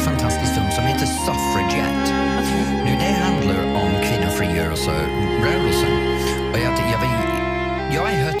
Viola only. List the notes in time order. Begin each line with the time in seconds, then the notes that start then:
Already playing: C4
0.16 D#4
0.41 C4
0.67 D#4
0.93 C4
1.18 C#4
2.81 C#4
3.74 D#4
4.76 F4
6.58 E4
8.35 C4